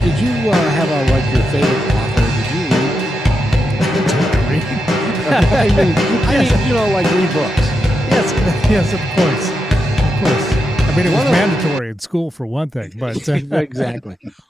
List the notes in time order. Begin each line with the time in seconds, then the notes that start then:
0.26 crash
0.53 snare, crash
0.81 snare, crash
1.07 kick, crash
1.35 kick, crash
1.62 snare, crash
1.90 kick, crash
2.17 kick, crash
2.44 crash
2.71 snare, crash
2.99 crash
3.25 kick, crash
3.52 kick, crash
3.80 snare
3.93 snare
4.06 snare
4.20 snare
4.32 kick, crash
4.61 crash
4.88 snare, crash
5.15 crash
5.42 kick, crash
5.69 kick, crash
5.97 snare, crash
6.23 kick, crash
6.49 kick, crash
6.77 crash
7.04 snare, crash
7.31 snare, crash
7.57 kick, crash
7.84 kick, crash
8.11 snare, crash
8.37 kick, crash
8.64 kick, crash
8.91 crash
9.18 snare, crash
9.45 snare, crash
9.71 kick, crash
9.98 kick, crash
10.25 snare, crash
10.52 kick, crash
10.79 kick, crash
11.06 crash
11.33 snare, crash
11.60 crash